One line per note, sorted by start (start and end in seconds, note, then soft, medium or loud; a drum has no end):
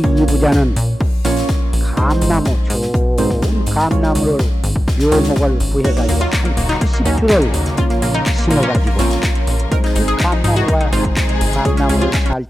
0.04 1.22 A#3 medium
0.04 1.22 C#4 medium
0.04 1.22 F4 medium
0.04 1.22 C#5 medium
0.04 kick loud
0.04 closed hi-hat medium
0.16 snare soft
0.28 0.47 A#1 loud
0.28 closed hi-hat medium
0.28 open hi-hat loud
0.52 kick loud
0.52 snare loud
0.52 closed hi-hat medium
0.76 0.95 A#2 medium
0.76 closed hi-hat medium
0.76 open hi-hat medium
1.00 kick loud
1.00 open hi-hat medium
1.25 1.44 A#1 loud
1.25 1.94 A#3 medium
1.25 1.94 C#4 medium
1.25 1.94 F4 medium
1.25 1.94 C#5 medium
1.25 snare loud
1.25 closed hi-hat medium
1.25 open hi-hat loud
1.37 snare loud
1.37 closed hi-hat medium
1.49 kick loud
1.49 snare loud
1.49 closed hi-hat medium
1.73 1.92 A#1 medium
1.73 open hi-hat medium
1.97 3.15 G#3 medium
1.97 3.15 C4 medium
1.97 3.15 D#4 medium
1.97 3.15 C5 medium
1.97 kick loud
1.97 closed hi-hat medium
2.09 snare medium
2.21 2.40 G#1 medium
2.21 closed hi-hat medium
2.21 open hi-hat medium
2.34 closed hi-hat soft
2.45 kick loud
2.45 snare loud
2.45 closed hi-hat medium
2.70 2.89 G#2 medium
2.70 closed hi-hat medium
2.70 open hi-hat medium
2.82 snare soft
2.94 kick loud
2.94 closed hi-hat medium
3.18 3.37 G#1 medium
3.18 3.88 G#3 medium
3.18 3.88 C4 medium
3.18 3.88 D#4 medium
3.18 3.88 C5 medium
3.18 closed hi-hat medium
3.18 open hi-hat loud
3.30 kick medium
3.30 snare soft
3.42 kick loud
3.42 snare loud
3.42 closed hi-hat medium
3.66 3.86 G#1 medium
3.66 closed hi-hat medium
3.66 open hi-hat medium
3.79 snare soft
3.91 5.09 G#3 medium
3.91 5.09 C#4 medium
3.91 5.09 F4 medium
3.91 5.09 C#5 medium
3.91 kick loud
3.91 closed hi-hat medium
4.03 snare soft
4.15 4.34 C#2 loud
4.15 closed hi-hat medium
4.15 open hi-hat loud
4.39 kick loud
4.39 snare loud
4.39 closed hi-hat medium
4.64 4.82 G#1 medium
4.64 closed hi-hat medium
4.64 open hi-hat medium
4.76 kick medium
4.88 kick loud
4.88 snare loud
4.88 closed hi-hat medium
5.00 snare medium
5.00 closed hi-hat medium
5.12 5.31 C#2 loud
5.12 5.82 G#3 medium
5.12 5.82 C#4 medium
5.12 5.82 F4 medium
5.12 5.82 C#5 medium
5.12 snare loud
5.12 closed hi-hat medium
5.12 open hi-hat medium
5.24 snare medium
5.24 closed hi-hat medium
5.36 kick loud
5.36 snare loud
5.36 closed hi-hat medium
5.60 5.79 G#1 loud
5.60 closed hi-hat medium
5.60 open hi-hat medium
5.84 9.68 C#3 medium
5.84 7.76 F#3 medium
5.84 9.68 A#3 medium
5.84 7.03 A#3 medium
5.84 7.76 D#4 medium
5.84 7.03 D#4 medium
5.84 7.76 F#4 medium
5.84 7.03 F#4 medium
5.84 5.91 F#4 medium
5.84 7.03 C#5 medium
5.84 kick loud
5.84 closed hi-hat medium
5.84 crash medium
5.96 6.03 A#3 medium
5.96 snare medium
5.96 closed hi-hat soft
6.08 6.27 D#2 loud
6.08 6.15 A#3 medium
6.08 closed hi-hat medium
6.08 open hi-hat loud
6.21 6.27 F4 medium
6.21 closed hi-hat soft
6.33 6.39 A#3 medium
6.33 kick loud
6.33 snare loud
6.33 clap loud
6.33 closed hi-hat medium
6.45 6.51 A#3 medium
6.45 closed hi-hat soft
6.57 6.76 D#1 medium
6.57 6.63 A#3 medium
6.57 closed hi-hat medium
6.57 open hi-hat medium
6.69 6.75 D#4 medium
6.69 snare soft
6.69 closed hi-hat soft
6.81 6.88 A#3 medium
6.81 kick loud
6.81 closed hi-hat medium
6.93 7.00 A#3 medium
6.93 closed hi-hat soft
7.05 7.24 D#2 loud
7.05 7.75 A#3 medium
7.05 7.68 C#4 medium
7.05 7.75 D#4 medium
7.05 7.75 F#4 medium
7.05 7.75 C#5 medium
7.05 closed hi-hat medium
7.05 open hi-hat medium
7.18 kick medium
7.18 closed hi-hat soft
7.30 kick loud
7.30 snare loud
7.30 clap loud
7.30 closed hi-hat medium
7.42 closed hi-hat soft
7.54 7.73 D#2 medium
7.54 closed hi-hat medium
7.54 open hi-hat medium
7.66 snare soft
7.66 closed hi-hat soft
7.77 9.70 F3 medium
7.77 8.96 A#3 medium
7.77 8.96 C#4 medium
7.77 8.96 F4 medium
7.77 9.70 F4 medium
7.77 7.84 F4 loud
7.77 9.70 A#4 medium
7.77 8.96 C#5 medium
7.77 kick loud
7.77 closed hi-hat medium
7.90 7.96 A#3 medium
7.90 snare soft
7.90 closed hi-hat soft
8.02 8.21 A#1 loud
8.02 8.09 A#3 medium
8.02 closed hi-hat medium
8.02 open hi-hat loud
8.14 8.21 D#4 medium
8.14 closed hi-hat soft
8.26 8.33 A#3 medium
8.26 kick loud
8.26 snare loud
8.26 clap loud
8.26 closed hi-hat medium
8.39 8.45 A#3 medium
8.39 closed hi-hat soft
8.50 8.69 A#2 medium
8.50 8.57 A#3 medium
8.50 closed hi-hat medium
8.50 open hi-hat medium
8.63 8.69 C#4 medium
8.63 closed hi-hat soft
8.74 8.81 A#3 medium
8.74 kick loud
8.74 closed hi-hat medium
8.74 open hi-hat medium
8.87 8.93 A#3 medium
8.87 closed hi-hat soft
8.99 9.18 A#1 loud
8.99 9.69 A#3 medium
8.99 9.62 C4 medium
8.99 9.69 C#4 medium
8.99 9.69 F4 medium
8.99 9.69 C#5 medium
8.99 snare medium
8.99 closed hi-hat medium
8.99 open hi-hat loud
9.11 snare medium
9.11 closed hi-hat medium
9.11 closed hi-hat soft
9.23 kick loud
9.23 snare loud
9.23 clap loud
9.23 closed hi-hat medium
9.35 closed hi-hat soft
9.47 9.66 A#1 medium
9.47 open hi-hat medium
9.60 closed hi-hat soft
9.72 11.63 C3 medium
9.72 11.63 D#3 medium
9.72 12.33 G#3 medium
9.72 10.90 G#3 medium
9.72 10.90 C4 medium
9.72 11.63 D#4 medium
9.72 10.90 D#4 medium
9.72 12.33 G#4 medium
9.72 9.78 A#4 loud
9.72 10.90 C5 medium
9.72 kick loud
9.72 closed hi-hat medium
9.84 9.90 D#4 medium
9.84 snare medium
9.84 closed hi-hat soft
9.95 10.15 G#1 loud
9.95 10.02 D#4 medium
9.95 closed hi-hat medium
9.95 open hi-hat loud
10.08 10.14 G#4 medium
10.08 closed hi-hat soft
10.20 10.26 D#4 medium
10.20 kick loud
10.20 snare loud
10.20 clap loud
10.20 closed hi-hat medium
10.32 10.38 D#4 medium
10.32 closed hi-hat soft
10.44 10.63 G#2 loud
10.44 10.50 D#4 medium
10.44 closed hi-hat medium
10.44 open hi-hat medium
10.56 10.63 F#4 medium
10.56 snare soft
10.56 closed hi-hat soft
10.68 10.75 D#4 medium
10.68 kick loud
10.68 closed hi-hat medium
10.81 10.87 D#4 medium
10.81 closed hi-hat soft
10.93 11.11 G#1 loud
10.93 11.62 G#3 medium
10.93 11.62 C4 medium
10.93 11.62 D#4 medium
10.93 11.56 F4 medium
10.93 11.62 C5 medium
10.93 closed hi-hat medium
10.93 open hi-hat loud
11.05 kick medium
11.05 closed hi-hat soft
11.16 kick loud
11.16 snare loud
11.16 clap loud
11.16 closed hi-hat medium
11.29 closed hi-hat soft
11.41 11.60 G#1 medium
11.41 closed hi-hat medium
11.41 open hi-hat medium
11.52 snare soft
11.52 closed hi-hat soft
11.65 12.33 C#3 medium
11.65 12.33 F3 medium
11.65 12.33 G#3 medium
11.65 12.33 C#4 medium
11.65 12.33 F4 medium
11.65 11.71 G#4 loud
11.65 12.33 C#5 loud
11.65 kick loud
11.65 closed hi-hat medium
11.77 11.84 C#4 medium
11.77 snare soft
11.77 closed hi-hat soft
11.89 12.08 C#2 loud
11.89 11.96 C#4 medium
11.89 closed hi-hat medium
11.89 open hi-hat loud
12.02 12.08 F4 medium
12.02 closed hi-hat soft
12.13 12.20 C#4 medium
12.13 kick loud
12.13 snare loud
12.13 clap loud
12.13 closed hi-hat medium
12.26 12.32 C#4 medium
12.26 closed hi-hat soft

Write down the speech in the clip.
이부자는 감나무 좋은 감나무를 묘목을 구해 가지고 한 80주를 심어 가지고 그 감나무가 감나무를 잘